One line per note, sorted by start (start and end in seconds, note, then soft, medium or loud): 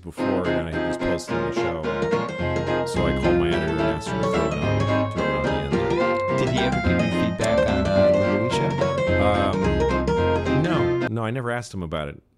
0.18 0.36 C3 medium
0.18 0.36 F3 medium
0.18 0.37 C4 medium
0.18 0.37 D#4 medium
0.18 0.37 G#4 medium
0.45 0.55 C3 medium
0.45 0.55 F3 medium
0.45 0.56 C4 medium
0.45 0.56 D#4 medium
0.45 0.56 G#4 medium
0.73 0.92 C3 medium
0.73 0.92 F3 medium
0.73 0.92 C4 medium
0.73 0.92 D#4 medium
0.73 0.92 G#4 medium
1.01 1.11 C3 medium
1.01 1.11 F3 medium
1.01 1.12 C4 medium
1.01 1.11 D#4 medium
1.01 1.12 G#4 medium
1.30 1.48 A#2 medium
1.30 1.48 F3 medium
1.30 1.48 G#3 medium
1.30 1.48 C#4 medium
1.30 1.48 F4 medium
1.30 1.48 A#4 medium
1.56 1.67 A#2 medium
1.56 1.67 F3 medium
1.56 1.67 G#3 medium
1.56 1.67 C#4 medium
1.56 1.67 F4 medium
1.56 1.67 A#4 medium
1.83 2.02 A#2 medium
1.83 2.02 F3 medium
1.83 2.02 G#3 medium
1.83 2.03 C#4 medium
1.83 2.03 F4 medium
1.83 2.03 A#4 medium
2.02 2.13 A#4 medium
2.11 2.22 A#2 medium
2.11 2.22 F3 medium
2.11 2.22 G#3 medium
2.11 2.22 C#4 medium
2.11 2.22 F4 medium
2.11 2.22 A#4 medium
2.11 2.28 C#5 medium
2.28 2.57 C5 medium
2.38 2.83 F1 medium
2.38 2.54 F3 medium
2.38 2.54 C4 medium
2.38 2.54 D#4 medium
2.38 2.54 G#4 medium
2.56 2.65 C4 soft
2.56 2.66 D#4 soft
2.56 2.67 G#4 medium
2.56 2.92 A#4 medium
2.66 2.77 F3 medium
2.66 2.77 C4 medium
2.66 2.77 D#4 medium
2.66 2.78 G#4 medium
2.94 3.39 C2 medium
2.94 3.14 F3 medium
2.94 3.14 C4 medium
2.94 3.14 D#4 medium
2.94 3.14 G#4 medium
2.94 3.24 G#4 medium
3.22 3.33 F3 medium
3.22 3.33 C4 medium
3.22 3.33 D#4 medium
3.22 3.52 F4 medium
3.22 3.33 G#4 medium
3.50 3.95 A1 medium
3.50 3.66 E3 medium
3.50 3.66 G3 medium
3.50 3.66 C#4 medium
3.50 3.66 E4 medium
3.50 3.66 G4 medium
3.50 3.66 A4 medium
3.67 3.78 C#4 soft
3.67 3.79 E4 soft
3.67 3.78 A4 soft
3.67 4.24 A4 medium
3.79 3.89 E3 medium
3.79 3.89 G3 medium
3.79 3.89 C#4 medium
3.79 3.89 E4 medium
3.79 3.89 A4 medium
4.06 4.29 B1 medium
4.06 4.25 E3 medium
4.06 4.25 G3 medium
4.06 4.25 C#4 medium
4.06 4.25 E4 medium
4.06 4.25 A4 medium
4.23 4.34 C#5 medium
4.33 4.57 A1 medium
4.33 4.44 E3 medium
4.33 4.44 G3 medium
4.33 4.45 C#4 medium
4.33 4.45 E4 medium
4.33 4.45 A4 medium
4.33 4.50 E5 medium
4.51 4.79 D#5 medium
4.62 5.06 G#1 medium
4.62 4.77 D#3 medium
4.62 4.78 G3 medium
4.62 4.78 C4 medium
4.62 4.77 D#4 medium
4.62 4.76 G#4 medium
4.77 4.88 C4 soft
4.77 4.88 D#4 soft
4.77 4.88 G#4 medium
4.77 5.15 C#5 medium
4.88 4.99 D#3 medium
4.88 4.99 G3 medium
4.88 5.00 C4 medium
4.88 5.00 D#4 medium
4.88 5.00 G#4 medium
5.16 5.61 D#2 medium
5.16 5.35 D#3 medium
5.16 5.36 G3 medium
5.16 5.36 C4 medium
5.16 5.36 D#4 medium
5.16 5.36 G#4 medium
5.16 5.43 C5 medium
5.43 5.55 D#3 medium
5.43 5.55 G3 medium
5.43 5.55 C4 medium
5.43 5.55 D#4 medium
5.43 5.55 G#4 medium
5.43 5.71 G#4 medium
5.72 6.16 G1 medium
5.72 5.88 C#3 medium
5.72 5.88 F3 medium
5.72 5.88 A#3 medium
5.72 5.88 F4 medium
5.72 5.87 G4 medium
5.72 5.88 A#4 medium
5.88 5.99 A#3 soft
5.88 5.99 F4 soft
5.88 6.00 G4 medium
5.88 6.41 C5 medium
6.00 6.10 C#3 medium
6.00 6.10 F3 medium
6.00 6.11 A#3 medium
6.00 6.11 F4 medium
6.00 6.11 G4 medium
6.28 6.72 C2 medium
6.28 6.47 C3 medium
6.28 6.47 G3 medium
6.28 6.47 A#3 medium
6.28 6.47 E4 medium
6.28 6.47 G4 medium
6.47 6.57 E5 medium
6.56 6.66 C3 medium
6.56 6.66 G3 medium
6.56 6.67 A#3 medium
6.56 6.66 E4 medium
6.56 6.67 G4 medium
6.56 6.72 G5 medium
6.72 6.99 F5 medium
6.83 7.28 F2 medium
6.83 6.99 F3 medium
6.83 6.99 C4 medium
6.83 6.99 D#4 medium
6.83 6.99 G#4 medium
6.99 7.10 C4 soft
6.99 7.10 D#4 soft
6.99 7.11 G#4 soft
6.99 7.36 D#5 medium
7.11 7.21 F3 medium
7.11 7.22 C4 medium
7.11 7.22 D#4 medium
7.11 7.22 G#4 medium
7.39 7.83 D2 medium
7.39 7.58 D3 medium
7.39 7.58 A3 medium
7.39 7.58 C4 medium
7.39 7.58 F#4 medium
7.39 7.58 A4 medium
7.39 7.56 D5 medium
7.57 7.62 C5 medium
7.65 7.76 D3 medium
7.65 7.77 A3 medium
7.65 7.77 C4 medium
7.65 7.77 F#4 medium
7.65 7.77 A4 medium
7.65 7.84 E5 medium
7.85 8.10 D5 loud
7.95 8.39 G1 medium
7.95 8.10 D3 medium
7.95 8.10 F3 medium
7.95 8.10 A#3 medium
7.95 8.10 D4 medium
7.95 8.09 G4 medium
8.10 8.21 A#3 soft
8.10 8.21 D4 soft
8.10 8.20 G4 soft
8.10 8.52 C5 medium
8.21 8.32 D3 medium
8.21 8.32 F3 medium
8.21 8.33 A#3 medium
8.21 8.32 D4 medium
8.21 8.32 G4 medium
8.49 8.95 F#1 medium
8.49 8.68 C#3 medium
8.49 8.69 E3 medium
8.49 8.69 F#3 medium
8.49 8.69 A#3 medium
8.49 8.69 C#4 medium
8.49 8.69 E4 medium
8.49 8.69 F#4 medium
8.49 8.69 A#4 medium
8.49 8.66 A#4 medium
8.70 8.80 A#4 medium
8.78 8.88 C#3 medium
8.78 8.88 E3 medium
8.78 8.88 F#3 medium
8.78 8.89 A#3 medium
8.78 8.89 C#4 medium
8.78 8.89 E4 medium
8.78 8.89 F#4 medium
8.78 8.89 A#4 medium
8.78 8.96 C#5 medium
8.98 9.32 C5 medium
9.06 9.50 F1 medium
9.06 9.21 F3 medium
9.06 9.21 C4 medium
9.06 9.21 D#4 medium
9.06 9.20 G#4 medium
9.22 9.33 C4 soft
9.22 9.33 D#4 medium
9.22 9.33 G#4 medium
9.34 9.44 F3 medium
9.34 9.44 C4 medium
9.34 9.44 D#4 medium
9.34 9.44 G#4 medium
9.53 9.63 A#4 medium
9.61 10.05 C2 medium
9.61 9.80 F3 medium
9.61 9.80 C4 medium
9.61 9.80 D#4 medium
9.61 9.80 G#4 medium
9.61 9.79 G#4 medium
9.80 9.89 A#4 medium
9.88 9.99 F3 medium
9.88 9.99 C4 medium
9.88 9.99 D#4 medium
9.88 10.00 G#4 medium
9.88 9.96 C5 medium
10.07 10.34 A#4 medium
10.16 10.60 F1 medium
10.16 10.32 F3 medium
10.16 10.32 C4 medium
10.16 10.33 D#4 medium
10.16 10.32 G#4 medium
10.33 10.44 C4 soft
10.33 10.44 D#4 soft
10.33 10.44 G#4 medium
10.33 10.45 G#4 medium
10.45 10.55 F3 medium
10.45 10.55 C4 medium
10.45 10.55 D#4 medium
10.45 10.60 G4 medium
10.45 10.55 G#4 medium
10.64 11.07 F4 medium
10.72 11.07 F1 medium
10.72 10.91 F3 medium
10.72 10.92 C4 medium
10.72 10.92 D#4 medium
10.72 10.92 A4 medium
11.00 11.07 F3 medium
11.00 11.07 C4 medium
11.00 11.07 D#4 medium
11.00 11.07 A4 medium